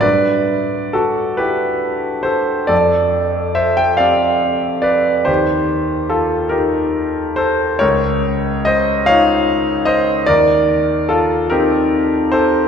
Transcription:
0.01 2.66 G2 soft
0.01 0.91 B4 medium
0.01 0.94 D5 medium
0.93 1.36 F#4 soft
0.93 1.39 A4 medium
1.37 2.66 E4 soft
1.37 2.22 G4 soft
1.37 2.26 B4 medium
2.23 2.66 A4 medium
2.23 2.69 C5 medium
2.67 5.24 F2 soft
2.67 3.53 A4 medium
2.67 3.56 D5 medium
3.55 3.77 C5 medium
3.55 3.76 E5 medium
3.77 3.99 E5 medium
3.77 4.00 G5 medium
3.97 5.23 C4 soft
3.97 5.23 G4 soft
3.97 4.80 D5 medium
3.97 4.85 F5 medium
4.82 5.24 B4 medium
4.82 5.26 D5 medium
5.25 7.77 D#2 soft
5.25 6.06 G4 medium
5.25 6.09 C5 medium
6.09 6.50 F4 medium
6.09 6.52 A4 medium
6.49 7.77 D#4 soft
6.49 7.34 G4 soft
6.49 7.37 A#4 medium
7.36 7.78 A4 medium
7.36 7.81 C5 medium
7.79 10.23 C#2 soft
7.79 8.61 A#4 medium
7.79 8.65 C#5 medium
8.65 9.04 C5 medium
8.65 9.06 D#5 medium
9.06 10.25 D#4 soft
9.06 10.25 F4 soft
9.06 9.83 C#5 medium
9.06 9.87 F5 medium
9.85 10.25 C5 medium
9.85 10.27 D#5 medium
10.26 12.68 D#2 medium
10.26 11.07 A#4 medium
10.26 11.10 D5 medium
11.09 11.49 F4 medium
11.09 11.51 A4 medium
11.50 12.68 C4 soft
11.50 12.68 D#4 soft
11.50 12.29 G4 medium
11.50 12.32 A#4 medium
12.32 12.68 A4 medium
12.32 12.68 C5 medium

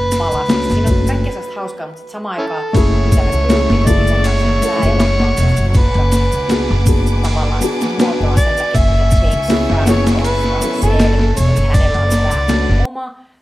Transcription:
0.00 0.27 F#1 medium
0.00 2.00 B4 loud
0.11 snare soft
0.11 ride medium
0.11 shaker medium
0.31 0.65 C#2 medium
0.31 shaker soft
0.48 0.70 A3 medium
0.48 0.71 C#4 medium
0.48 0.72 D4 medium
0.48 0.72 F#4 medium
0.48 snare loud
0.48 ride medium
0.48 shaker soft
0.70 1.25 F#1 medium
0.70 snare soft
0.86 1.24 A3 medium
0.86 1.24 C#4 medium
0.86 1.25 D4 medium
0.86 1.25 F#4 medium
0.86 kick medium
0.86 ride medium
0.86 shaker medium
1.07 shaker soft
2.38 2.46 C#4 medium
2.38 2.45 E4 medium
2.38 2.77 A4 medium
2.73 3.28 F#1 medium
2.73 3.42 A3 loud
2.73 5.71 A3 medium
2.73 3.42 C#4 loud
2.73 3.43 E4 loud
2.73 3.43 G#4 loud
2.73 3.89 C#5 loud
2.73 5.71 E5 medium
2.73 8.70 F#5 medium
2.73 5.71 C#6 medium
2.73 kick loud
2.73 ride medium
2.73 shaker soft
3.12 kick medium
3.12 ride medium
3.12 shaker medium
3.32 3.65 C#2 medium
3.32 shaker medium
3.49 3.82 A3 loud
3.49 3.83 C#4 medium
3.49 3.83 E4 medium
3.49 3.84 G#4 loud
3.49 snare loud
3.49 ride medium
3.49 shaker soft
3.70 4.59 F#1 medium
3.70 snare medium
3.86 4.58 C#3 medium
3.86 4.57 A3 medium
3.86 4.58 E4 medium
3.86 4.59 G#4 loud
3.86 4.27 D5 loud
3.86 kick loud
3.86 ride medium
3.86 shaker medium
4.07 shaker medium
4.24 5.68 C#5 loud
4.24 ride medium
4.24 shaker soft
4.45 snare soft
4.61 4.76 A3 medium
4.61 4.77 C#4 medium
4.61 4.77 E4 medium
4.61 4.78 A4 medium
4.61 ride medium
4.61 shaker medium
4.78 5.71 A3 medium
4.78 5.72 C#4 medium
4.78 shaker soft
4.83 5.34 F#1 medium
4.83 5.73 E4 medium
4.83 5.74 G#4 medium
5.00 snare loud
5.00 ride medium
5.00 shaker soft
5.20 snare medium
5.37 5.55 E1 medium
5.37 ride medium
5.37 shaker medium
5.57 5.90 F#1 medium
5.57 ride soft
5.57 shaker soft
5.69 5.78 C#5 medium
5.74 8.71 B4 medium
5.74 6.88 B4 loud
5.74 11.70 G#5 medium
5.74 8.71 D6 medium
5.74 kick loud
5.74 ride medium
5.74 shaker soft
5.94 6.27 F#1 medium
5.94 ride soft
6.12 snare medium
6.12 ride medium
6.12 shaker medium
6.32 6.65 C#2 medium
6.32 shaker medium
6.48 6.70 B3 medium
6.48 6.71 D4 medium
6.48 6.71 F#4 medium
6.48 6.72 G#4 medium
6.48 snare loud
6.48 ride medium
6.48 shaker soft
6.69 7.59 F#1 medium
6.69 snare soft
6.85 7.57 B3 medium
6.85 7.57 D4 medium
6.85 7.58 F#4 medium
6.85 7.59 G#4 medium
6.85 kick medium
6.85 ride medium
6.85 shaker medium
7.07 shaker medium
7.24 ride medium
7.24 shaker soft
7.60 7.94 B3 medium
7.60 7.95 D4 medium
7.60 7.95 F#4 medium
7.60 7.96 G#4 medium
7.60 ride medium
7.60 shaker loud
7.81 snare medium
7.81 shaker medium
7.98 8.71 B3 medium
7.98 8.72 D4 medium
7.98 8.73 F#4 medium
7.98 8.73 B4 loud
7.98 snare loud
7.98 ride medium
7.98 shaker soft
8.20 8.35 F#1 medium
8.37 8.77 D5 loud
8.37 kick loud
8.37 ride medium
8.37 shaker medium
8.57 shaker medium
8.75 9.28 F#1 medium
8.75 11.72 A3 medium
8.75 11.72 E5 medium
8.75 9.88 E5 loud
8.75 11.72 C#6 medium
8.75 kick loud
8.75 ride medium
8.75 shaker soft
9.11 kick medium
9.11 ride medium
9.11 shaker medium
9.31 9.65 C#2 medium
9.31 shaker soft
9.48 9.82 B3 medium
9.48 9.82 C#4 medium
9.48 9.83 E4 medium
9.48 9.84 G#4 loud
9.48 snare loud
9.48 ride medium
9.48 shaker soft
9.70 10.59 F#1 medium
9.70 snare medium
9.86 10.57 B3 medium
9.86 10.58 C#4 medium
9.86 10.58 E4 medium
9.86 10.59 G#4 loud
9.86 10.05 C#5 loud
9.86 snare loud
9.86 ride medium
9.86 shaker medium
10.07 snare loud
10.07 ride medium
10.07 shaker medium
10.24 10.78 B4 loud
10.24 ride medium
10.24 shaker soft
10.44 snare soft
10.61 10.76 B3 medium
10.61 10.77 C#4 medium
10.61 10.77 E4 medium
10.61 10.78 A4 medium
10.61 ride medium
10.61 shaker loud
10.79 11.71 B3 medium
10.79 11.72 C#4 medium
10.79 shaker medium
10.83 11.34 F#1 medium
10.83 11.73 E4 medium
10.83 11.39 A4 medium
10.83 11.74 A4 medium
10.99 snare loud
10.99 ride medium
10.99 shaker soft
11.19 snare medium
11.37 11.55 E1 medium
11.37 11.77 C#5 loud
11.37 ride medium
11.37 shaker medium
11.56 11.90 F#1 medium
11.56 ride soft
11.56 shaker medium
11.74 12.85 B4 medium
11.74 12.85 D5 loud
11.74 12.85 F#5 medium
11.74 kick loud
11.74 ride medium
11.74 shaker soft
11.94 12.27 F#1 medium
11.94 ride soft
12.11 snare medium
12.11 ride medium
12.11 shaker loud
12.31 12.65 C#2 medium
12.31 shaker medium
12.48 12.70 A3 medium
12.48 12.71 C#4 medium
12.48 12.72 D4 medium
12.48 12.72 F#4 medium
12.48 snare loud
12.48 ride medium
12.48 shaker soft
12.69 12.85 F#1 medium
12.69 snare soft

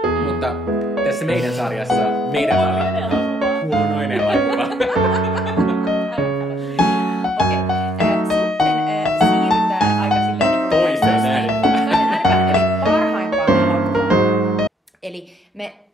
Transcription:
0.04 0.65 E2 soft
0.04 0.97 G#4 medium
0.67 1.11 G#3 soft
0.67 1.12 B3 soft
0.67 1.12 E4 soft
0.97 1.28 C#5 medium
1.28 1.93 B2 soft
1.28 1.86 B4 medium
1.90 2.34 G#3 soft
1.90 2.35 B3 soft
1.90 2.35 E4 soft
1.90 2.36 F#5 medium
2.36 2.52 E5 medium
2.51 3.10 F#2 soft
2.51 2.81 F#5 medium
2.81 3.12 E5 medium
3.11 3.56 A3 soft
3.11 3.56 C#4 soft
3.11 3.39 D#5 medium
3.41 3.60 C#5 medium
3.72 4.33 G#2 soft
3.72 4.19 F5 medium
4.19 4.35 D#5 medium
4.34 4.78 B3 soft
4.34 4.79 C#4 soft
4.34 4.62 C#5 medium
4.80 4.96 B4 medium
4.95 5.55 F#2 medium
4.95 5.87 A4 medium
5.57 6.01 F#3 soft
5.57 6.01 A3 soft
5.57 6.01 C#4 soft
5.87 6.18 D#5 medium
6.18 6.82 C#3 soft
6.18 6.75 C#5 medium
6.79 7.23 F#3 soft
6.79 7.23 A3 soft
6.79 7.23 C#4 soft
6.79 7.21 G#5 medium
7.24 7.40 F#5 medium
7.40 7.99 F#2 medium
7.40 7.58 G#5 medium
7.69 7.88 F#5 medium
8.00 8.44 F#3 soft
8.00 8.44 A3 soft
8.00 8.44 D#4 soft
8.00 8.18 E5 medium
8.30 8.57 D#5 medium
8.60 9.24 D#3 soft
8.60 9.05 F#5 medium
9.05 9.21 E5 medium
9.21 9.64 F#3 soft
9.21 9.65 A3 soft
9.21 9.65 D#4 soft
9.21 9.48 F#5 medium
9.51 9.81 A5 medium
9.81 10.40 G#2 medium
9.81 10.11 G#5 medium
10.11 10.29 F#5 medium
10.41 10.85 C4 soft
10.41 10.85 D#4 soft
10.41 10.68 E5 medium
10.72 11.02 D#5 medium
11.02 11.62 A2 medium
11.02 11.44 F#5 medium
11.49 11.64 E5 medium
11.63 12.08 A3 soft
11.63 12.08 C#4 soft
11.63 11.82 F#5 medium
11.93 12.21 A5 medium
12.25 12.84 F#2 medium
12.25 12.55 F#5 medium
12.54 12.82 E5 medium
12.85 13.30 A3 soft
12.85 13.31 D#4 soft
12.85 13.28 D#5 medium
13.32 13.48 C#5 medium
13.47 14.09 G2 medium
13.47 14.07 E3 soft
13.47 14.07 A#3 soft
13.47 14.07 C#4 soft
13.47 13.94 C5 medium
13.95 14.10 A#4 medium
14.10 14.68 G#2 medium
14.10 14.68 F#3 soft
14.10 14.68 G#3 soft
14.10 14.68 D#4 soft
14.10 14.58 C5 medium
14.59 14.68 D#5 medium

